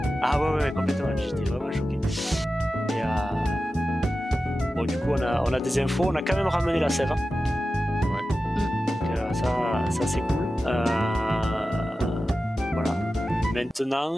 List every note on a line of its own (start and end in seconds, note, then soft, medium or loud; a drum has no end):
0.00 0.32 G#3 medium
0.00 0.33 B3 medium
0.00 0.32 C#4 medium
0.00 0.32 E4 medium
0.00 0.33 B4 medium
0.00 0.59 F#5 medium
0.00 kick medium
0.00 closed hi-hat medium
0.04 0.15 C#2 medium
0.04 low conga medium
0.32 0.67 F#1 medium
0.32 kick loud
0.32 closed hi-hat medium
0.32 high conga medium
0.47 0.98 F#3 medium
0.47 0.98 A3 medium
0.47 0.98 C#4 medium
0.47 0.98 E4 medium
0.47 0.98 G#4 medium
0.47 low conga soft
0.59 0.73 E5 medium
0.59 kick medium
0.59 snare soft
0.59 closed hi-hat medium
0.75 0.99 F#2 medium
0.75 0.87 E5 medium
0.88 1.49 C#5 medium
0.88 snare loud
0.88 closed hi-hat medium
1.03 1.15 C#2 medium
1.03 1.54 F#3 medium
1.03 1.54 A3 medium
1.03 1.54 C#4 medium
1.03 1.54 E4 medium
1.03 1.54 G#4 medium
1.03 low conga medium
1.17 kick medium
1.17 closed hi-hat medium
1.32 1.55 F#1 medium
1.32 high conga medium
1.32 low conga soft
1.46 kick medium
1.46 closed hi-hat medium
1.60 2.11 F#3 medium
1.60 2.11 A3 medium
1.60 2.11 C#4 medium
1.60 2.11 E4 medium
1.60 2.11 A4 medium
1.75 1.98 C#2 medium
1.75 closed hi-hat medium
2.03 2.15 G#1 medium
2.03 kick medium
2.03 closed hi-hat medium
2.03 low conga medium
2.17 2.32 F#3 medium
2.17 2.32 A3 medium
2.17 2.32 C#4 medium
2.17 2.32 E4 medium
2.17 2.32 B4 medium
2.25 2.35 F#5 medium
2.31 2.66 A1 medium
2.31 2.91 E5 medium
2.31 kick loud
2.31 closed hi-hat medium
2.31 high conga medium
2.60 kick medium
2.60 closed hi-hat medium
2.60 low conga soft
2.74 2.98 A2 medium
2.74 3.25 G#3 medium
2.74 3.25 A3 medium
2.74 3.25 B3 medium
2.74 3.25 C#4 medium
2.74 3.25 E4 medium
2.89 3.32 A5 medium
2.89 snare loud
2.89 closed hi-hat medium
3.03 3.15 E2 medium
3.03 low conga medium
3.17 kick medium
3.17 closed hi-hat medium
3.30 3.54 A1 medium
3.30 3.82 A3 medium
3.30 3.82 B3 medium
3.30 3.82 C#4 medium
3.30 3.82 E4 medium
3.30 3.82 G#4 medium
3.30 high conga medium
3.30 low conga soft
3.34 3.48 A5 medium
3.46 3.74 G#5 medium
3.46 kick medium
3.46 closed hi-hat medium
3.74 3.98 E2 medium
3.74 4.05 G#5 medium
3.74 closed hi-hat medium
3.74 low conga soft
3.88 4.31 A3 medium
3.88 4.31 B3 medium
3.88 4.31 C#4 medium
3.88 4.31 E4 medium
3.88 4.31 A4 medium
4.03 4.14 G#1 medium
4.03 4.62 F#5 loud
4.03 kick medium
4.03 snare soft
4.03 closed hi-hat medium
4.03 low conga medium
4.31 4.66 E1 medium
4.31 kick loud
4.31 closed hi-hat medium
4.31 high conga medium
4.45 4.96 F#3 medium
4.45 4.96 B3 medium
4.45 4.97 C#4 medium
4.45 4.97 D4 medium
4.45 4.97 G#4 medium
4.59 4.75 E5 medium
4.59 kick medium
4.59 closed hi-hat medium
4.75 4.97 E2 medium
4.75 4.81 E5 medium
4.88 5.49 C#5 medium
4.88 snare loud
4.88 closed hi-hat medium
5.01 5.14 B1 medium
5.01 5.53 F#3 medium
5.01 5.53 B3 medium
5.01 5.53 C#4 medium
5.01 5.53 D4 medium
5.01 5.53 B4 medium
5.01 low conga medium
5.17 kick medium
5.17 closed hi-hat medium
5.32 5.54 E1 medium
5.32 high conga medium
5.32 low conga soft
5.46 kick medium
5.46 snare soft
5.46 closed hi-hat medium
5.59 6.10 F#3 medium
5.59 6.10 B3 medium
5.59 6.10 C#4 medium
5.59 6.11 D4 medium
5.59 6.11 G#4 medium
5.74 5.97 B1 medium
5.74 closed hi-hat medium
6.02 6.14 D2 medium
6.02 kick medium
6.02 closed hi-hat medium
6.02 low conga medium
6.16 6.31 F#3 medium
6.16 6.31 B3 medium
6.16 6.31 C#4 medium
6.16 6.31 D4 medium
6.16 6.31 G#4 medium
6.31 6.66 E1 medium
6.31 6.90 E5 medium
6.31 kick medium
6.31 closed hi-hat medium
6.31 high conga medium
6.60 kick medium
6.60 closed hi-hat medium
6.60 low conga soft
6.73 6.97 E2 medium
6.73 7.24 G#3 medium
6.73 7.24 B3 medium
6.73 7.24 C#4 medium
6.73 7.25 E4 medium
6.73 7.25 G#4 medium
6.88 7.30 G#5 medium
6.88 snare medium
6.88 closed hi-hat medium
7.03 7.14 G#1 medium
7.03 low conga medium
7.17 kick medium
7.17 closed hi-hat medium
7.31 7.54 E1 medium
7.31 7.82 G#3 medium
7.31 7.82 B3 medium
7.31 7.82 C#4 medium
7.31 7.82 E4 medium
7.31 7.82 G#4 medium
7.31 8.04 G#5 medium
7.31 high conga medium
7.31 low conga soft
7.45 kick medium
7.45 snare soft
7.45 closed hi-hat medium
7.74 7.97 G#1 medium
7.74 closed hi-hat medium
7.74 low conga soft
7.88 8.30 G#3 medium
7.88 8.31 B3 medium
7.88 8.31 C#4 medium
7.88 8.31 E4 medium
7.88 8.31 G#4 medium
8.02 8.13 B1 medium
8.02 8.34 B5 loud
8.02 kick medium
8.02 closed hi-hat medium
8.02 low conga medium
8.30 8.65 A1 medium
8.30 9.17 A5 medium
8.30 kick medium
8.30 closed hi-hat medium
8.30 high conga medium
8.44 8.96 F#3 medium
8.44 8.95 B3 medium
8.44 8.96 C#4 medium
8.44 8.96 E4 medium
8.44 8.96 A4 medium
8.59 kick medium
8.59 snare soft
8.59 closed hi-hat medium
8.73 8.96 A2 medium
8.87 snare loud
8.87 closed hi-hat medium
8.87 low conga soft
9.01 9.13 E2 medium
9.01 9.52 F#3 medium
9.01 9.52 B3 medium
9.01 9.52 C#4 medium
9.01 9.52 E4 medium
9.01 9.52 A4 loud
9.01 low conga medium
9.16 9.35 F#5 medium
9.16 kick medium
9.16 closed hi-hat medium
9.16 low conga soft
9.30 9.53 A1 medium
9.30 9.48 A5 medium
9.30 high conga medium
9.44 9.75 B5 medium
9.44 kick loud
9.44 snare medium
9.57 10.09 F#3 medium
9.57 10.09 B3 medium
9.57 10.09 C#4 medium
9.57 10.09 E4 medium
9.57 10.09 F#4 medium
9.57 high tom soft
9.57 low conga soft
9.73 9.96 E2 medium
9.73 9.95 A5 medium
9.73 high conga soft
9.86 mid tom medium
9.86 high conga medium
9.95 10.03 B5 medium
10.01 10.13 F#1 medium
10.01 10.58 A5 medium
10.01 snare medium
10.01 low conga medium
10.13 10.27 F#3 medium
10.13 10.28 B3 medium
10.13 10.27 C#4 medium
10.13 10.28 E4 medium
10.13 10.28 A4 medium
10.13 kick medium
10.13 low conga medium
10.28 10.41 A1 medium
10.28 10.80 F#3 medium
10.28 10.80 B3 medium
10.28 10.80 C#4 medium
10.28 10.80 E4 medium
10.28 10.80 A4 medium
10.28 kick medium
10.28 closed hi-hat medium
10.28 high conga medium
10.43 10.55 A2 medium
10.58 kick medium
10.58 snare soft
10.58 closed hi-hat medium
10.58 low conga soft
10.72 11.01 E2 medium
10.85 11.37 F#3 medium
10.85 11.37 B3 medium
10.85 11.37 C#4 medium
10.85 11.37 E4 medium
10.85 11.37 F#4 medium
10.85 11.45 B5 medium
10.85 snare loud
10.85 closed hi-hat medium
11.01 11.12 A2 medium
11.01 low conga medium
11.15 muted fingered electric bass stroke soft
11.15 kick medium
11.15 closed hi-hat medium
11.30 11.52 A1 medium
11.30 high conga medium
11.43 11.94 F#3 medium
11.43 11.95 B3 medium
11.43 11.95 C#4 medium
11.43 11.95 E4 medium
11.43 11.95 A4 medium
11.43 12.01 E5 medium
11.43 kick medium
11.43 closed hi-hat medium
11.59 muted fingered electric bass stroke soft
11.72 11.84 A1 medium
11.72 closed hi-hat medium
11.99 12.24 A1 medium
11.99 12.28 F#3 medium
11.99 12.29 B3 medium
11.99 12.28 C#4 medium
11.99 12.29 E4 medium
11.99 12.29 A4 medium
11.99 kick medium
11.99 closed hi-hat medium
11.99 low conga medium
12.28 12.41 A1 medium
12.28 12.56 F5 medium
12.28 kick loud
12.28 closed hi-hat medium
12.28 high conga medium
12.44 12.55 A2 medium
12.57 13.08 F3 medium
12.57 13.08 A3 medium
12.57 13.09 C#4 medium
12.57 13.09 E4 medium
12.57 13.09 G4 medium
12.57 12.74 G5 medium
12.57 kick medium
12.57 snare soft
12.57 closed hi-hat medium
12.57 low conga soft
12.72 13.00 E2 medium
12.72 12.88 E5 medium
12.85 13.14 F5 medium
12.85 snare loud
12.85 closed hi-hat medium
13.00 13.12 A2 medium
13.00 low conga medium
13.14 13.66 F3 medium
13.14 13.66 A3 medium
13.14 13.66 C#4 medium
13.14 13.66 E4 medium
13.14 13.66 A4 medium
13.14 13.29 F5 medium
13.14 kick medium
13.14 snare soft
13.14 closed hi-hat medium
13.28 13.52 A1 medium
13.28 13.43 A5 medium
13.28 high conga medium
13.42 13.50 B5 loud
13.42 kick loud
13.42 snare soft
13.42 closed hi-hat medium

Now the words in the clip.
Ah ouais, ouais, ouais, complètement. J'étais vraiment choqué. Et euh... bon, du coup, on a, on a des infos. On a quand même ramené la sève. hein. Ouais. Donc euh, ça, ça c'est cool. Euh... Voilà. Maintenant,